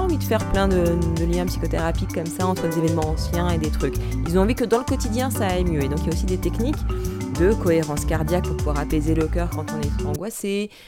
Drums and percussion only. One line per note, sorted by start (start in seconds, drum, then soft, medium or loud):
0.09 mid tom medium
0.09 open hi-hat soft
0.09 shaker soft
0.24 shaker medium
0.40 open hi-hat soft
0.40 tabla na medium
0.40 shaker soft
0.55 kick loud
0.55 mid tom medium
0.55 open hi-hat medium
0.55 shaker soft
0.71 open hi-hat soft
0.71 tabla tin soft
0.71 tabla ge medium
0.71 shaker soft
0.85 tabla na medium
0.85 tabla ge medium
0.85 shaker medium
1.02 mid tom medium
1.02 open hi-hat soft
1.02 shaker soft
1.17 kick loud
1.17 open hi-hat medium
1.17 shaker soft
1.33 open hi-hat soft
1.33 shaker soft
1.47 mid tom medium
1.47 tabla na soft
1.47 shaker medium
1.65 shaker soft
1.78 kick loud
1.78 cross-stick medium
1.78 open hi-hat medium
1.78 shaker soft
1.94 mid tom medium
1.94 open hi-hat soft
1.94 tabla na soft
1.94 tabla ge medium
1.94 shaker soft
2.10 shaker medium
2.26 open hi-hat soft
2.26 tabla tin soft
2.26 shaker soft
2.40 mid tom medium
2.40 open hi-hat medium
2.40 shaker soft
2.57 open hi-hat soft
2.57 shaker soft
2.72 shaker medium
2.88 mid tom medium
2.88 open hi-hat soft
2.88 shaker soft
3.02 kick loud
3.02 mid tom medium
3.02 open hi-hat medium
3.02 shaker soft
3.19 tabla tin soft
3.19 tabla ge loud
3.19 shaker soft
3.33 tabla na medium
3.33 shaker medium
3.49 mid tom medium
3.49 open hi-hat soft
3.49 shaker soft
3.64 kick loud
3.64 open hi-hat medium
3.64 shaker soft
3.80 open hi-hat soft
3.80 shaker soft
3.95 mid tom medium
3.95 shaker medium
4.12 shaker soft
4.26 kick loud
4.26 cross-stick medium
4.26 open hi-hat medium
4.26 shaker soft
4.42 mid tom medium
4.42 shaker soft
4.57 shaker medium
4.73 open hi-hat soft
4.73 tabla na medium
4.73 shaker soft
4.88 kick loud
4.88 mid tom medium
4.88 open hi-hat medium
4.88 shaker soft
5.04 open hi-hat soft
5.04 shaker soft
5.19 shaker medium
5.35 mid tom medium
5.35 open hi-hat soft
5.35 tabla na medium
5.35 shaker soft
5.49 kick loud
5.49 open hi-hat medium
5.49 shaker soft
5.66 tabla ge loud
5.66 shaker soft
5.81 mid tom medium
5.81 tabla na medium
5.81 shaker medium
5.97 open hi-hat soft
5.97 shaker soft
6.12 kick loud
6.12 open hi-hat medium
6.12 shaker soft
6.28 mid tom medium
6.28 open hi-hat soft
6.28 shaker soft
6.43 tabla na soft
6.43 shaker medium
6.59 shaker soft
6.73 kick loud
6.73 cross-stick medium
6.73 mid tom medium
6.73 open hi-hat medium
6.73 shaker soft
6.89 tabla ge loud
6.89 shaker soft
7.05 shaker medium
7.21 mid tom medium
7.21 open hi-hat soft
7.21 tabla tin soft
7.21 shaker soft
7.35 kick loud
7.35 open hi-hat medium
7.35 shaker soft
7.52 open hi-hat soft
7.52 shaker soft
7.66 mid tom medium
7.66 shaker medium
7.83 open hi-hat soft
7.83 shaker soft
7.97 kick loud
7.97 open hi-hat medium
7.97 shaker soft
8.14 mid tom medium
8.14 tabla tin soft
8.14 tabla ge loud
8.14 shaker soft
8.28 tabla na medium
8.28 shaker medium
8.45 open hi-hat soft
8.45 shaker soft
8.59 kick loud
8.59 mid tom medium
8.59 open hi-hat medium
8.59 shaker soft
8.76 open hi-hat soft
8.76 shaker soft
8.90 shaker medium
9.07 mid tom medium
9.07 shaker soft
9.21 kick loud
9.21 cross-stick medium
9.21 open hi-hat medium
9.21 shaker soft
9.38 shaker soft
9.52 mid tom medium
9.52 shaker medium
9.68 open hi-hat soft
9.68 tabla na medium
9.68 shaker soft
9.83 kick loud
9.83 open hi-hat medium
9.83 shaker soft
9.99 mid tom medium
9.99 open hi-hat soft
9.99 shaker soft